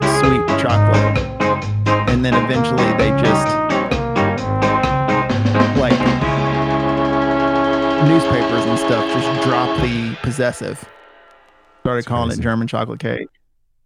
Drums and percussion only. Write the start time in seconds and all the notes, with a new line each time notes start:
0.02 closed hi-hat
0.23 kick, cross-stick, closed hi-hat
0.48 closed hi-hat
0.70 closed hi-hat
0.94 closed hi-hat
1.16 kick, cross-stick, closed hi-hat
1.41 closed hi-hat
1.62 closed hi-hat
1.86 closed hi-hat
2.07 kick, cross-stick, closed hi-hat
2.32 closed hi-hat
2.54 closed hi-hat
2.78 closed hi-hat
2.99 kick, cross-stick, closed hi-hat
3.25 closed hi-hat
3.46 closed hi-hat
3.70 closed hi-hat
3.91 kick, cross-stick, closed hi-hat
4.16 closed hi-hat
4.38 closed hi-hat
4.62 cross-stick, closed hi-hat
4.83 kick, cross-stick, closed hi-hat
5.09 closed hi-hat
5.29 snare
5.45 snare
5.60 snare
5.75 kick, snare
5.90 snare
6.06 snare
6.21 kick, crash
6.46 crash
6.54 ride
6.62 crash
6.70 ride
6.80 crash
6.89 ride
6.97 crash
7.05 ride
7.13 crash
7.22 ride
7.31 crash
7.40 ride
7.47 crash
7.55 ride
7.64 crash
7.73 ride
7.82 crash
7.90 ride
7.98 crash
8.06 ride
8.16 crash
8.25 ride
8.33 crash
8.41 ride
8.49 crash
8.58 ride
8.67 crash
8.76 ride
8.84 crash
8.92 ride
9.00 crash
9.09 ride
9.18 crash
9.27 ride
9.34 crash
9.42 ride
9.51 crash
9.78 kick, crash